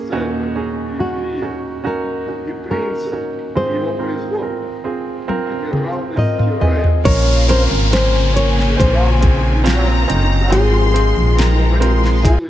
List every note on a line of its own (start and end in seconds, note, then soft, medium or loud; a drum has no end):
0.00 0.14 A#3 medium
0.00 0.12 C#4 medium
0.00 0.14 F4 medium
0.00 0.13 G#4 medium
0.00 0.14 A#4 medium
0.12 3.52 D#2 medium
0.12 3.52 A#2 medium
0.12 0.53 C#4 medium
0.12 0.53 D#4 medium
0.12 0.53 F#4 medium
0.55 0.96 C#4 medium
0.55 0.96 D#4 medium
0.55 0.97 G#4 medium
0.99 1.39 C#4 soft
0.99 1.39 D#4 soft
0.99 1.40 F#4 medium
0.99 1.86 F#4 medium
1.42 1.82 C#4 medium
1.42 1.82 D#4 soft
1.42 1.82 F#4 medium
1.84 2.25 C#4 medium
1.84 2.25 D#4 medium
1.84 2.25 F#4 medium
1.84 2.70 A#4 medium
2.27 2.68 C#4 soft
2.27 2.68 D#4 soft
2.27 2.68 F#4 medium
2.70 3.10 C#4 medium
2.70 3.11 D#4 soft
2.70 3.11 F#4 medium
2.70 3.52 A#4 medium
3.12 3.53 C#4 medium
3.12 3.54 D#4 soft
3.12 3.54 F#4 medium
3.55 7.02 G#2 soft
3.55 7.01 D#3 soft
3.55 3.97 C4 medium
3.55 3.97 F4 medium
3.55 3.97 G#4 medium
3.55 6.14 C5 medium
3.99 4.40 C4 medium
3.99 4.40 F4 soft
3.99 4.41 A#4 medium
4.41 4.83 C4 medium
4.41 4.82 F4 soft
4.41 4.84 A#4 medium
4.84 5.26 C4 medium
4.84 5.26 F4 medium
4.84 5.27 G#4 medium
5.28 5.70 C4 medium
5.28 5.70 F4 medium
5.28 5.71 A#4 medium
5.28 high tom soft
5.72 6.14 C4 medium
5.72 6.15 F4 soft
5.72 6.15 G#4 medium
5.72 mid tom soft
6.16 6.59 C4 medium
6.16 6.59 F4 medium
6.16 6.59 A#4 medium
6.16 6.37 D#5 soft
6.16 6.60 D#5 medium
6.16 mid tom medium
6.39 6.60 F5 soft
6.39 mid tom medium
6.61 7.03 C4 medium
6.61 7.03 F4 medium
6.61 7.03 G#4 medium
6.61 7.05 D#5 medium
6.61 7.02 G#5 soft
6.61 floor tom medium
6.84 floor tom medium
7.04 7.67 A#1 loud
7.04 8.79 A#2 medium
7.04 8.32 A#2 medium
7.04 10.49 C#3 medium
7.04 8.32 F3 medium
7.04 8.79 F3 medium
7.04 7.46 A#3 medium
7.04 10.49 A#3 medium
7.04 7.47 C#4 medium
7.04 8.79 C#4 medium
7.04 7.47 A#4 loud
7.04 7.46 C#5 loud
7.04 7.88 F5 medium
7.04 kick loud
7.04 closed hi-hat medium
7.04 crash medium
7.04 downlifter medium
7.08 8.82 F4 medium
7.48 7.89 C4 medium
7.48 7.90 C#4 medium
7.48 7.90 A#4 loud
7.48 7.62 C5 loud
7.48 closed hi-hat medium
7.71 8.76 G#1 medium
7.91 8.33 C4 medium
7.91 8.33 C#4 medium
7.91 8.34 A#4 medium
7.91 8.36 C5 loud
7.91 9.62 G#5 medium
7.91 snare medium
7.91 closed hi-hat medium
8.33 8.76 A#3 medium
8.33 8.76 C#4 medium
8.33 8.77 C#5 medium
8.33 closed hi-hat medium
8.59 snare soft
8.77 10.05 A#1 loud
8.77 9.23 F3 soft
8.77 9.19 C4 medium
8.77 9.19 C#4 medium
8.77 9.23 C#4 medium
8.77 9.20 C5 medium
8.77 10.58 C5 medium
8.77 kick medium
8.77 closed hi-hat loud
8.81 9.23 C4 medium
8.81 9.21 F4 medium
9.21 9.62 C4 medium
9.21 10.55 C4 medium
9.21 9.63 C#4 medium
9.21 10.55 F4 medium
9.21 9.63 G#4 medium
9.21 kick medium
9.21 closed hi-hat medium
9.25 10.54 C#4 soft
9.64 10.06 C4 medium
9.64 10.06 C#4 medium
9.64 10.06 F4 loud
9.64 10.52 A#5 loud
9.64 snare loud
9.64 closed hi-hat medium
10.08 10.54 F#1 medium
10.08 10.48 C4 medium
10.08 10.50 C#4 medium
10.08 10.50 D#4 medium
10.08 closed hi-hat medium
10.50 11.13 G#1 loud
10.50 11.77 G#2 medium
10.50 12.24 G#2 medium
10.50 11.77 D#3 medium
10.50 12.25 D#3 medium
10.50 12.39 F3 medium
10.50 12.23 F3 medium
10.50 12.39 G#3 medium
10.50 10.92 C4 medium
10.50 10.93 F4 medium
10.50 10.93 G#4 medium
10.50 12.30 G#4 loud
10.50 11.39 C6 loud
10.50 closed hi-hat medium
10.54 12.24 G#3 medium
10.54 12.26 C4 medium
10.54 12.26 F4 medium
10.94 11.35 C4 medium
10.94 11.35 F4 medium
10.94 11.36 G#4 loud
10.94 closed hi-hat medium
11.17 12.39 A#1 medium
11.36 11.78 C4 medium
11.36 11.79 F4 medium
11.36 11.79 A#4 medium
11.36 11.82 A#5 medium
11.36 snare medium
11.36 closed hi-hat medium
11.80 12.22 C4 medium
11.80 12.22 F4 medium
11.80 12.22 A#4 medium
11.80 12.22 C6 medium
11.80 closed hi-hat medium
12.04 snare soft
12.23 12.39 F3 medium
12.23 12.39 G#3 medium
12.23 12.39 C4 medium
12.23 12.39 F4 medium
12.23 12.39 G#4 medium
12.23 12.39 G#5 loud
12.23 kick medium
12.23 closed hi-hat loud